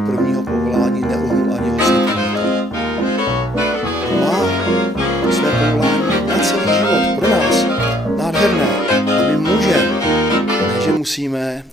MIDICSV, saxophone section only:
0, 0, Header, 1, 2, 480
1, 0, Start_track
1, 0, Key_signature, -4, "major"
1, 0, Tempo, 281426
1, 1741, Time_signature, 4, 2, 24, 8
1, 18712, End_track
2, 0, Start_track
2, 0, Title_t, "Saxophone section"
2, 0, Program_c, 0, 65
2, 3041, Note_on_c, 0, 53, 84
2, 3044, Note_on_c, 0, 68, 89
2, 3050, Note_on_c, 0, 60, 83
2, 3054, Note_on_c, 0, 63, 79
2, 3465, Note_off_c, 0, 53, 0
2, 3466, Note_off_c, 0, 68, 0
2, 3470, Note_off_c, 0, 60, 0
2, 3472, Note_off_c, 0, 63, 0
2, 3525, Note_on_c, 0, 60, 71
2, 3526, Note_on_c, 0, 55, 76
2, 3528, Note_on_c, 0, 63, 68
2, 3530, Note_on_c, 0, 70, 85
2, 3596, Note_off_c, 0, 60, 0
2, 3597, Note_off_c, 0, 55, 0
2, 3598, Note_off_c, 0, 63, 0
2, 3599, Note_off_c, 0, 70, 0
2, 3685, Note_on_c, 0, 65, 77
2, 3686, Note_on_c, 0, 56, 78
2, 3691, Note_on_c, 0, 63, 77
2, 3697, Note_on_c, 0, 72, 90
2, 3947, Note_off_c, 0, 56, 0
2, 3947, Note_off_c, 0, 65, 0
2, 3950, Note_off_c, 0, 63, 0
2, 3953, Note_off_c, 0, 72, 0
2, 3978, Note_on_c, 0, 75, 90
2, 3981, Note_on_c, 0, 60, 71
2, 3987, Note_on_c, 0, 65, 70
2, 3987, Note_on_c, 0, 68, 78
2, 4444, Note_off_c, 0, 75, 0
2, 4446, Note_off_c, 0, 60, 0
2, 4449, Note_off_c, 0, 65, 0
2, 4449, Note_off_c, 0, 68, 0
2, 4656, Note_on_c, 0, 70, 85
2, 4666, Note_on_c, 0, 63, 66
2, 4669, Note_on_c, 0, 65, 71
2, 4671, Note_on_c, 0, 56, 67
2, 5083, Note_off_c, 0, 70, 0
2, 5088, Note_off_c, 0, 63, 0
2, 5090, Note_off_c, 0, 65, 0
2, 5091, Note_off_c, 0, 56, 0
2, 5121, Note_on_c, 0, 72, 83
2, 5124, Note_on_c, 0, 63, 71
2, 5130, Note_on_c, 0, 65, 72
2, 5131, Note_on_c, 0, 56, 72
2, 5404, Note_off_c, 0, 72, 0
2, 5405, Note_off_c, 0, 63, 0
2, 5408, Note_off_c, 0, 65, 0
2, 5409, Note_off_c, 0, 56, 0
2, 5409, Note_on_c, 0, 66, 78
2, 5412, Note_on_c, 0, 59, 76
2, 5413, Note_on_c, 0, 73, 86
2, 5416, Note_on_c, 0, 69, 71
2, 5847, Note_off_c, 0, 66, 0
2, 5848, Note_off_c, 0, 59, 0
2, 5849, Note_off_c, 0, 73, 0
2, 5851, Note_off_c, 0, 69, 0
2, 6091, Note_on_c, 0, 57, 77
2, 6091, Note_on_c, 0, 71, 92
2, 6095, Note_on_c, 0, 66, 76
2, 6101, Note_on_c, 0, 62, 73
2, 6349, Note_off_c, 0, 57, 0
2, 6349, Note_off_c, 0, 71, 0
2, 6351, Note_off_c, 0, 62, 0
2, 6351, Note_off_c, 0, 66, 0
2, 6368, Note_on_c, 0, 69, 82
2, 6371, Note_on_c, 0, 59, 71
2, 6372, Note_on_c, 0, 62, 68
2, 6374, Note_on_c, 0, 54, 70
2, 6497, Note_off_c, 0, 69, 0
2, 6499, Note_off_c, 0, 59, 0
2, 6499, Note_off_c, 0, 62, 0
2, 6500, Note_off_c, 0, 54, 0
2, 6525, Note_on_c, 0, 66, 65
2, 6560, Note_off_c, 0, 66, 0
2, 6569, Note_on_c, 0, 62, 75
2, 6573, Note_on_c, 0, 68, 86
2, 6576, Note_on_c, 0, 59, 71
2, 6582, Note_on_c, 0, 54, 71
2, 6847, Note_off_c, 0, 62, 0
2, 6850, Note_off_c, 0, 68, 0
2, 6851, Note_off_c, 0, 59, 0
2, 6854, Note_off_c, 0, 54, 0
2, 6871, Note_on_c, 0, 66, 88
2, 6876, Note_on_c, 0, 59, 81
2, 6881, Note_on_c, 0, 56, 75
2, 6883, Note_on_c, 0, 50, 76
2, 7330, Note_off_c, 0, 66, 0
2, 7333, Note_off_c, 0, 59, 0
2, 7335, Note_off_c, 0, 56, 0
2, 7336, Note_off_c, 0, 50, 0
2, 7347, Note_on_c, 0, 54, 74
2, 7348, Note_on_c, 0, 62, 67
2, 7354, Note_on_c, 0, 68, 80
2, 7359, Note_on_c, 0, 59, 67
2, 7501, Note_off_c, 0, 54, 0
2, 7501, Note_off_c, 0, 62, 0
2, 7504, Note_off_c, 0, 68, 0
2, 7507, Note_off_c, 0, 59, 0
2, 7518, Note_on_c, 0, 61, 80
2, 7519, Note_on_c, 0, 65, 78
2, 7523, Note_on_c, 0, 56, 83
2, 7528, Note_on_c, 0, 70, 94
2, 7802, Note_off_c, 0, 61, 0
2, 7802, Note_off_c, 0, 65, 0
2, 7804, Note_off_c, 0, 56, 0
2, 7807, Note_off_c, 0, 70, 0
2, 7819, Note_on_c, 0, 68, 82
2, 7824, Note_on_c, 0, 73, 95
2, 7827, Note_on_c, 0, 58, 87
2, 7829, Note_on_c, 0, 65, 87
2, 8284, Note_off_c, 0, 68, 0
2, 8286, Note_off_c, 0, 73, 0
2, 8288, Note_off_c, 0, 58, 0
2, 8289, Note_off_c, 0, 65, 0
2, 8481, Note_on_c, 0, 68, 84
2, 8489, Note_on_c, 0, 61, 71
2, 8491, Note_on_c, 0, 53, 75
2, 8494, Note_on_c, 0, 58, 74
2, 8914, Note_off_c, 0, 68, 0
2, 8918, Note_off_c, 0, 61, 0
2, 8919, Note_off_c, 0, 53, 0
2, 8921, Note_off_c, 0, 58, 0
2, 8948, Note_on_c, 0, 70, 90
2, 8957, Note_on_c, 0, 61, 78
2, 8958, Note_on_c, 0, 56, 76
2, 8961, Note_on_c, 0, 65, 75
2, 9228, Note_off_c, 0, 56, 0
2, 9230, Note_off_c, 0, 61, 0
2, 9234, Note_off_c, 0, 65, 0
2, 9236, Note_off_c, 0, 70, 0
2, 9246, Note_on_c, 0, 72, 92
2, 9249, Note_on_c, 0, 56, 84
2, 9251, Note_on_c, 0, 61, 79
2, 9255, Note_on_c, 0, 65, 85
2, 9717, Note_off_c, 0, 72, 0
2, 9718, Note_off_c, 0, 56, 0
2, 9719, Note_off_c, 0, 61, 0
2, 9721, Note_off_c, 0, 65, 0
2, 9930, Note_on_c, 0, 65, 81
2, 9931, Note_on_c, 0, 61, 80
2, 9934, Note_on_c, 0, 56, 83
2, 9935, Note_on_c, 0, 70, 92
2, 10188, Note_off_c, 0, 61, 0
2, 10188, Note_off_c, 0, 65, 0
2, 10189, Note_off_c, 0, 56, 0
2, 10190, Note_off_c, 0, 70, 0
2, 10213, Note_on_c, 0, 68, 79
2, 10218, Note_on_c, 0, 53, 73
2, 10227, Note_on_c, 0, 61, 72
2, 10230, Note_on_c, 0, 60, 72
2, 10380, Note_off_c, 0, 53, 0
2, 10380, Note_off_c, 0, 61, 0
2, 10384, Note_off_c, 0, 68, 0
2, 10392, Note_off_c, 0, 60, 0
2, 10400, Note_on_c, 0, 61, 72
2, 10401, Note_on_c, 0, 53, 73
2, 10403, Note_on_c, 0, 58, 71
2, 10410, Note_on_c, 0, 67, 83
2, 10527, Note_off_c, 0, 53, 0
2, 10527, Note_off_c, 0, 61, 0
2, 10529, Note_off_c, 0, 58, 0
2, 10535, Note_off_c, 0, 67, 0
2, 10705, Note_on_c, 0, 56, 77
2, 10705, Note_on_c, 0, 65, 76
2, 10710, Note_on_c, 0, 72, 93
2, 10711, Note_on_c, 0, 61, 75
2, 10858, Note_off_c, 0, 56, 0
2, 10858, Note_off_c, 0, 65, 0
2, 10861, Note_off_c, 0, 72, 0
2, 10862, Note_off_c, 0, 61, 0
2, 10885, Note_on_c, 0, 65, 74
2, 10888, Note_on_c, 0, 61, 83
2, 10889, Note_on_c, 0, 72, 91
2, 10896, Note_on_c, 0, 56, 76
2, 11145, Note_off_c, 0, 65, 0
2, 11146, Note_off_c, 0, 61, 0
2, 11146, Note_off_c, 0, 72, 0
2, 11150, Note_off_c, 0, 56, 0
2, 11192, Note_on_c, 0, 67, 70
2, 11192, Note_on_c, 0, 73, 80
2, 11193, Note_on_c, 0, 58, 70
2, 11195, Note_on_c, 0, 65, 71
2, 11342, Note_off_c, 0, 58, 0
2, 11342, Note_off_c, 0, 67, 0
2, 11342, Note_off_c, 0, 73, 0
2, 11343, Note_off_c, 0, 65, 0
2, 11358, Note_on_c, 0, 75, 109
2, 11363, Note_on_c, 0, 70, 94
2, 11366, Note_on_c, 0, 65, 83
2, 11371, Note_on_c, 0, 60, 91
2, 11621, Note_off_c, 0, 75, 0
2, 11623, Note_off_c, 0, 70, 0
2, 11625, Note_off_c, 0, 65, 0
2, 11627, Note_off_c, 0, 60, 0
2, 11647, Note_on_c, 0, 63, 88
2, 11649, Note_on_c, 0, 77, 105
2, 11651, Note_on_c, 0, 70, 84
2, 11652, Note_on_c, 0, 72, 91
2, 12117, Note_off_c, 0, 63, 0
2, 12118, Note_off_c, 0, 77, 0
2, 12119, Note_off_c, 0, 70, 0
2, 12119, Note_off_c, 0, 72, 0
2, 12324, Note_on_c, 0, 72, 88
2, 12325, Note_on_c, 0, 63, 85
2, 12334, Note_on_c, 0, 58, 81
2, 12335, Note_on_c, 0, 65, 81
2, 12584, Note_off_c, 0, 63, 0
2, 12584, Note_off_c, 0, 72, 0
2, 12589, Note_off_c, 0, 58, 0
2, 12590, Note_off_c, 0, 65, 0
2, 12616, Note_on_c, 0, 73, 99
2, 12617, Note_on_c, 0, 58, 88
2, 12617, Note_on_c, 0, 63, 82
2, 12626, Note_on_c, 0, 65, 83
2, 13049, Note_off_c, 0, 58, 0
2, 13049, Note_off_c, 0, 63, 0
2, 13049, Note_off_c, 0, 73, 0
2, 13054, Note_off_c, 0, 65, 0
2, 13100, Note_on_c, 0, 60, 78
2, 13104, Note_on_c, 0, 70, 77
2, 13112, Note_on_c, 0, 65, 73
2, 13113, Note_on_c, 0, 75, 82
2, 13267, Note_off_c, 0, 60, 0
2, 13269, Note_off_c, 0, 70, 0
2, 13273, Note_off_c, 0, 65, 0
2, 13273, Note_off_c, 0, 75, 0
2, 13301, Note_on_c, 0, 70, 79
2, 13302, Note_on_c, 0, 77, 96
2, 13307, Note_on_c, 0, 61, 83
2, 13314, Note_on_c, 0, 68, 76
2, 13553, Note_off_c, 0, 70, 0
2, 13554, Note_off_c, 0, 77, 0
2, 13556, Note_off_c, 0, 61, 0
2, 13560, Note_off_c, 0, 68, 0
2, 14225, Note_on_c, 0, 75, 97
2, 14226, Note_on_c, 0, 70, 92
2, 14229, Note_on_c, 0, 67, 91
2, 14232, Note_on_c, 0, 61, 90
2, 14495, Note_off_c, 0, 70, 0
2, 14495, Note_off_c, 0, 75, 0
2, 14497, Note_off_c, 0, 67, 0
2, 14498, Note_off_c, 0, 61, 0
2, 14533, Note_on_c, 0, 58, 80
2, 14542, Note_on_c, 0, 68, 98
2, 14546, Note_on_c, 0, 61, 77
2, 14548, Note_on_c, 0, 53, 81
2, 14974, Note_off_c, 0, 61, 0
2, 14993, Note_on_c, 0, 65, 72
2, 14994, Note_on_c, 0, 70, 81
2, 14995, Note_on_c, 0, 61, 76
2, 14996, Note_on_c, 0, 55, 73
2, 15002, Note_off_c, 0, 58, 0
2, 15006, Note_off_c, 0, 68, 0
2, 15009, Note_off_c, 0, 53, 0
2, 15136, Note_off_c, 0, 65, 0
2, 15146, Note_on_c, 0, 72, 99
2, 15152, Note_on_c, 0, 56, 86
2, 15156, Note_on_c, 0, 63, 81
2, 15156, Note_on_c, 0, 65, 82
2, 15176, Note_off_c, 0, 61, 0
2, 15176, Note_off_c, 0, 70, 0
2, 15177, Note_off_c, 0, 55, 0
2, 15285, Note_off_c, 0, 72, 0
2, 15291, Note_off_c, 0, 56, 0
2, 15293, Note_off_c, 0, 63, 0
2, 15294, Note_off_c, 0, 65, 0
2, 15465, Note_on_c, 0, 75, 99
2, 15467, Note_on_c, 0, 65, 88
2, 15470, Note_on_c, 0, 60, 89
2, 15470, Note_on_c, 0, 68, 87
2, 15915, Note_off_c, 0, 75, 0
2, 15916, Note_off_c, 0, 65, 0
2, 15918, Note_off_c, 0, 60, 0
2, 15918, Note_off_c, 0, 68, 0
2, 16105, Note_on_c, 0, 63, 73
2, 16108, Note_on_c, 0, 60, 70
2, 16113, Note_on_c, 0, 55, 74
2, 16115, Note_on_c, 0, 70, 91
2, 16393, Note_off_c, 0, 70, 0
2, 16396, Note_off_c, 0, 55, 0
2, 16396, Note_off_c, 0, 63, 0
2, 16397, Note_off_c, 0, 60, 0
2, 16414, Note_on_c, 0, 70, 82
2, 16416, Note_on_c, 0, 55, 72
2, 16423, Note_on_c, 0, 63, 76
2, 16427, Note_on_c, 0, 60, 75
2, 16564, Note_off_c, 0, 63, 0
2, 16580, Note_on_c, 0, 56, 76
2, 16585, Note_on_c, 0, 63, 78
2, 16593, Note_on_c, 0, 65, 81
2, 16594, Note_off_c, 0, 70, 0
2, 16595, Note_off_c, 0, 55, 0
2, 16597, Note_on_c, 0, 72, 95
2, 16601, Note_off_c, 0, 60, 0
2, 16843, Note_off_c, 0, 63, 0
2, 16863, Note_on_c, 0, 63, 70
2, 16872, Note_on_c, 0, 73, 86
2, 16874, Note_off_c, 0, 56, 0
2, 16875, Note_on_c, 0, 67, 72
2, 16881, Note_off_c, 0, 65, 0
2, 16883, Note_off_c, 0, 72, 0
2, 16884, Note_on_c, 0, 58, 73
2, 17047, Note_off_c, 0, 63, 0
2, 17065, Note_on_c, 0, 70, 94
2, 17067, Note_on_c, 0, 56, 79
2, 17067, Note_on_c, 0, 63, 81
2, 17075, Note_on_c, 0, 65, 75
2, 17078, Note_off_c, 0, 73, 0
2, 17080, Note_off_c, 0, 67, 0
2, 17084, Note_off_c, 0, 58, 0
2, 17529, Note_off_c, 0, 70, 0
2, 17530, Note_off_c, 0, 56, 0
2, 17530, Note_off_c, 0, 63, 0
2, 17535, Note_off_c, 0, 65, 0
2, 17563, Note_on_c, 0, 60, 74
2, 17564, Note_on_c, 0, 55, 69
2, 17565, Note_on_c, 0, 70, 83
2, 17567, Note_on_c, 0, 63, 75
2, 17701, Note_off_c, 0, 60, 0
2, 17702, Note_off_c, 0, 55, 0
2, 17703, Note_off_c, 0, 70, 0
2, 17704, Note_off_c, 0, 63, 0
2, 17875, Note_on_c, 0, 62, 68
2, 17877, Note_on_c, 0, 65, 72
2, 17878, Note_on_c, 0, 55, 74
2, 17878, Note_on_c, 0, 69, 85
2, 18712, Note_off_c, 0, 55, 0
2, 18712, Note_off_c, 0, 62, 0
2, 18712, Note_off_c, 0, 65, 0
2, 18712, Note_off_c, 0, 69, 0
2, 18712, End_track
0, 0, End_of_file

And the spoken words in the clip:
prvního povolání neuhnul ani o centimetr. On má to své povolání na celý život, pro nás, nádherné. A my můžeme, ne že musíme,